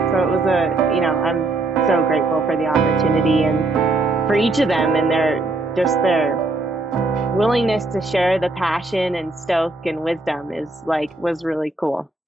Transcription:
0.00 2.70 C2 medium
0.00 2.71 G2 medium
0.00 0.78 C4 medium
0.00 0.78 E4 medium
0.00 0.73 G4 medium
0.00 1.76 B4 loud
0.78 1.71 C4 medium
0.78 1.71 E4 medium
0.78 1.71 D5 medium
1.76 2.70 C4 medium
1.76 2.70 E4 medium
1.76 2.70 B4 medium
2.75 6.88 C2 medium
2.75 6.89 G2 medium
2.75 3.70 C4 medium
2.75 3.70 E4 medium
2.75 3.70 B4 loud
3.75 4.72 C4 medium
3.75 4.73 E4 medium
3.75 4.73 A4 medium
4.78 5.78 C4 medium
4.78 5.79 E4 medium
4.78 4.85 A4 medium
4.85 5.82 B4 medium
5.84 6.87 C4 medium
5.84 6.87 E4 medium
5.84 6.88 B4 medium
5.84 6.35 G5 soft
6.38 6.89 D5 soft
6.92 11.05 C2 medium
6.92 11.03 C4 medium
6.92 11.05 E4 soft
6.92 11.07 B4 medium

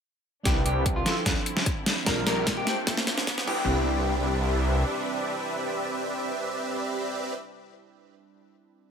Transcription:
0.43 0.64 C2 medium
0.43 1.05 C3 medium
0.43 1.05 E3 medium
0.43 1.01 G3 medium
0.43 1.02 C4 medium
0.43 0.63 C4 medium
0.43 1.02 D4 medium
0.43 1.05 D4 medium
0.43 1.03 E4 medium
0.43 0.58 G4 medium
0.43 0.63 G4 medium
0.43 1.05 B4 medium
0.43 0.63 B4 medium
0.43 0.63 D5 medium
0.43 0.63 E5 loud
0.43 kick loud
0.43 snare soft
0.43 closed hi-hat medium
0.43 riser medium
0.47 1.03 B4 medium
0.65 1.03 C2 medium
0.65 1.05 C4 medium
0.65 0.83 G4 medium
0.65 1.05 G4 medium
0.65 1.05 B4 medium
0.65 1.05 D5 medium
0.65 1.05 A5 loud
0.65 closed hi-hat medium
0.86 kick loud
0.86 closed hi-hat medium
0.96 1.14 F4 medium
1.04 2.06 D3 medium
1.04 2.02 F3 medium
1.04 2.06 F3 medium
1.04 2.02 C4 medium
1.04 2.06 C4 medium
1.04 2.03 D4 medium
1.04 2.06 E4 medium
1.04 2.03 E4 medium
1.04 2.04 A4 loud
1.04 snare medium
1.04 closed hi-hat medium
1.26 1.34 D2 medium
1.26 1.36 C4 medium
1.26 1.36 F4 medium
1.26 1.36 A4 medium
1.26 1.36 D5 medium
1.26 1.36 F5 loud
1.26 kick loud
1.26 snare medium
1.26 closed hi-hat medium
1.46 closed hi-hat medium
1.57 snare medium
1.66 kick loud
1.66 closed hi-hat medium
1.86 snare medium
1.86 closed hi-hat medium
2.04 2.25 A#1 loud
2.04 3.46 C3 medium
2.04 2.62 G3 medium
2.04 2.66 G3 medium
2.04 2.66 A#3 medium
2.04 2.63 C4 medium
2.04 2.24 C4 medium
2.04 2.63 D4 medium
2.04 3.46 D4 medium
2.04 2.64 F4 medium
2.04 2.24 G4 medium
2.04 2.19 A#4 loud
2.04 2.24 A#4 medium
2.04 2.24 D5 medium
2.04 2.24 F5 loud
2.04 kick loud
2.04 snare medium
2.04 closed hi-hat medium
2.08 2.64 A#4 medium
2.27 2.64 A#1 medium
2.27 2.66 C4 medium
2.27 2.66 G4 medium
2.27 2.66 A#4 medium
2.27 2.45 A#4 medium
2.27 2.66 D5 medium
2.27 2.66 A#5 loud
2.27 snare medium
2.27 closed hi-hat medium
2.47 kick loud
2.47 snare medium
2.47 closed hi-hat medium
2.57 2.75 G4 medium
2.65 3.47 F3 medium
2.65 3.47 A3 loud
2.65 3.47 A3 medium
2.65 3.45 C4 medium
2.65 3.46 D4 medium
2.65 3.48 F4 medium
2.65 3.48 C5 loud
2.65 snare medium
2.65 closed hi-hat medium
2.87 2.95 F1 loud
2.87 2.97 C4 medium
2.87 2.97 F4 medium
2.87 2.97 A4 medium
2.87 2.97 D5 medium
2.87 2.97 G5 loud
2.87 kick loud
2.87 snare medium
2.87 closed hi-hat medium
2.98 snare medium
3.07 snare loud
3.07 closed hi-hat medium
3.18 snare medium
3.27 kick loud
3.27 snare loud
3.27 closed hi-hat medium
3.38 snare medium
3.44 4.84 C2 loud
3.44 7.34 C3 medium
3.44 7.34 E3 medium
3.44 7.31 G3 medium
3.44 7.32 C4 medium
3.44 7.34 C4 medium
3.44 7.34 D4 medium
3.44 7.34 D4 loud
3.44 7.34 G4 medium
3.44 7.34 B4 medium
3.44 7.34 D5 medium
3.44 7.34 E5 loud
3.44 kick loud
3.44 crash medium
3.49 7.35 E4 medium
3.49 7.37 B4 loud

